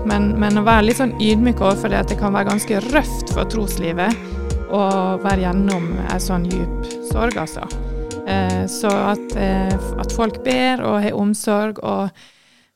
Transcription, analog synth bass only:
0.11 0.42 C#2 loud
0.71 0.86 B1 medium
1.11 1.19 C#2 soft
1.31 1.62 C#2 medium
1.71 1.79 G#1 soft
1.91 2.22 G#1 loud
2.91 3.22 F1 loud
3.31 3.78 F#1 loud
3.91 3.99 C#2 soft
4.11 4.19 C#2 soft
4.31 4.62 C#2 medium
5.31 5.62 G#1 loud
5.91 6.07 A#1 medium
6.11 6.42 F1 loud
6.51 6.82 F#1 loud
7.11 7.27 F1 medium
7.51 7.59 F#1 soft
7.71 8.02 F#1 medium
8.11 8.19 F#2 soft
8.31 8.62 F#2 medium
9.31 9.62 F#1 medium
9.71 10.18 G#1 loud
10.31 10.39 D#2 soft
10.51 10.59 D#2 soft

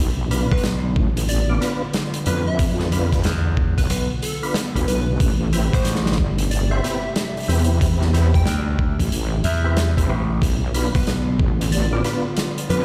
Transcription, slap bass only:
0.52 0.94 B1 loud
3.25 3.74 E2 loud
3.90 4.07 B1 medium
5.73 6.16 A1 loud
8.47 8.96 D2 medium
9.44 9.94 E2 loud
10.09 10.40 A1 loud
10.95 11.38 B1 loud

